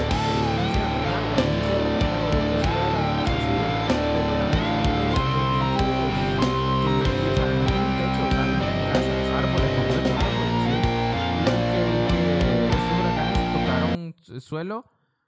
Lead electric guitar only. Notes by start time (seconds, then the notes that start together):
Already playing: D5
0.09 A5
0.57 G5
1.05 F5
1.36 D5
1.98 D5
2.62 A5
3.10 G5
3.26 F5
3.88 D5
4.51 F5
5.14 C6
5.62 A#5
5.76 G5
6.39 C6
6.87 A#5
7.01 C5
7.66 G5
8.61 D#5
9.55 D#5
10.17 A#5
10.66 G5
11.14 F5
11.44 D5
12.07 D5
12.70 A5
13.17 G5
13.65 D#5